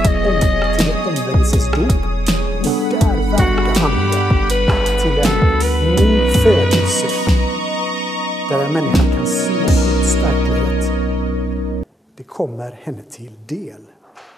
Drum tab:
CC |----------------|----------------|----------------|----x-----------|
HH |x-x-x-x-x-x-x-o-|x-x-x-x-x-x-x-o-|x-x-x-o---------|----------------|
SD |---ro----r--o---|---ro----r--o---|----o--o--------|o---------------|
BD |o-o----oo-o-----|o-o----o-o---o--|o-o----o--------|o---o-----------|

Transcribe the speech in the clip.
om, till en omvändelsens dop. Och där verkar anden till en ny födelse där en människa kan se Guds verklighet, det kommer henne till del.